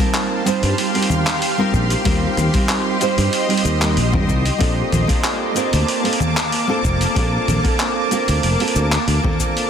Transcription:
Already playing: G3 G4 F5 C6
0.00 C4 D#4 F4 A#4, shaker
0.14 clap, open hi-hat, shaker
0.45 G3 C4 D#4 F4 C5, open hi-hat, shaker
0.63 G2, open hi-hat, shaker
0.78 open hi-hat, shaker
0.94 G3 C4 D#4 F4 A#4, open hi-hat
1.03 open hi-hat
1.10 low conga, shaker
1.27 clap, open hi-hat, shaker
1.42 open hi-hat, shaker
1.58 G3 C4 D#4 F4 A#4
1.74 A#1, kick, shaker
1.90 open hi-hat, shaker
2.04 D#2 G3 C4 D#4 F4 A#4 D#5, kick, open hi-hat, shaker
2.37 D#2, open hi-hat, low conga, shaker
2.53 G3 C4 D#4 F4 A#4, kick, open hi-hat, shaker
2.69 clap, open hi-hat, shaker
3.00 G3 C4 D#4 F4 C5, open hi-hat, shaker
3.18 G2, open hi-hat, shaker
3.33 open hi-hat, shaker
3.48 G3 C4 D#4 F4 A#4, open hi-hat
3.57 open hi-hat
3.65 D#2, open hi-hat, shaker
3.80 G3 C4 D#4 F4 A#4, clap, open hi-hat, shaker
3.97 A#1, open hi-hat, shaker
4.12 G2 G3 C4 D#4 F4 A#4, kick, low conga
4.26 C2 G3 C4 D#4 F4 A#4, kick, shaker
4.46 open hi-hat, shaker
4.58 A#1 A#3 C4 D4 F4 A4 A5 D6, kick, open hi-hat, shaker
4.92 A#1, open hi-hat, low conga, shaker
5.07 A#3 C4 D4 F4 A4, kick, open hi-hat, shaker
5.24 clap, open hi-hat, shaker
5.54 A#3 C4 D4 F4 A#4, open hi-hat, shaker
5.73 D2, open hi-hat, shaker
5.88 open hi-hat, shaker
6.04 A#3 C4 D4 F4 A4, open hi-hat
6.13 open hi-hat
6.20 low conga, shaker
6.37 clap, open hi-hat, shaker
6.52 open hi-hat, shaker
6.67 A#3 C4 D4 F4 A4
6.84 F1, kick, shaker
7.01 open hi-hat, shaker
7.15 A#1 A#3 C4 D4 F4 A4, kick, open hi-hat, shaker
7.48 A#1, open hi-hat, low conga, shaker
7.63 A#3 C4 D4 F4 A4, kick, open hi-hat, shaker
7.80 clap, open hi-hat, shaker
8.11 A#3 C4 D4 F4 A#4, open hi-hat, shaker
8.28 D2, open hi-hat, shaker
8.43 F1, open hi-hat, shaker
8.59 A#3 C4 D4 F4 A4, open hi-hat
8.68 open hi-hat
8.76 D2, shaker
8.92 clap, open hi-hat, shaker
9.07 D2, open hi-hat, shaker
9.23 A#3 C4 D4 F4 A4, kick, low conga
9.39 kick, shaker
9.57 open hi-hat, shaker

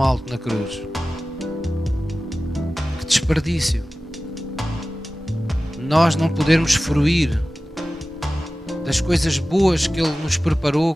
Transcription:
Already playing: E1 E3 B3 D4 G4 B4
0.05 kick, closed hi-hat
0.28 closed hi-hat
0.49 G3 D4 E4 B4, clap, closed hi-hat
0.73 muted fingered electric bass stroke, closed hi-hat
0.95 E1, clap, closed hi-hat
1.19 closed hi-hat
1.39 G3 D4 E4 B4, closed hi-hat
1.64 E2, closed hi-hat
1.86 G1, kick, closed hi-hat
2.10 closed hi-hat
2.32 E1, closed hi-hat
2.54 E2 G3 D4 E4 E5, closed hi-hat
2.77 D2, clap, closed hi-hat
3.01 closed hi-hat
3.23 E1, kick, closed hi-hat
3.46 E1, closed hi-hat
3.68 G3 C4 D4 A4, kick, closed hi-hat
3.91 closed hi-hat
4.14 closed hi-hat
4.37 closed hi-hat
4.59 A1, clap, closed hi-hat
4.83 closed hi-hat
5.05 closed hi-hat
5.28 A2, closed hi-hat
5.50 A1, kick, clap, closed hi-hat
5.73 closed hi-hat
5.95 G2 G3 C4 D4 B4, closed hi-hat
6.19 closed hi-hat
6.41 A1, clap, closed hi-hat
6.65 closed hi-hat
6.86 D2 G3 C4 D4 B4, closed hi-hat
7.10 closed hi-hat
7.32 F3 E4 C5, kick, closed hi-hat
7.56 closed hi-hat
7.76 F3 D4 E4 C5, clap, closed hi-hat
8.01 muted fingered electric bass stroke, closed hi-hat
8.23 D2, clap, closed hi-hat
8.46 closed hi-hat
8.67 F3 D4 E4 C5, closed hi-hat
8.92 A1, kick, closed hi-hat
9.14 F2 D5, kick, closed hi-hat
9.37 closed hi-hat
9.59 D2, closed hi-hat
9.82 A1 F3 D4 E4 E5, closed hi-hat
10.05 clap, closed hi-hat
10.28 F2, closed hi-hat
10.50 A1, kick, closed hi-hat
10.74 closed hi-hat

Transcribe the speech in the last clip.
alto na cruz. Que desperdício nós não podermos fruir das coisas boas que Ele nos preparou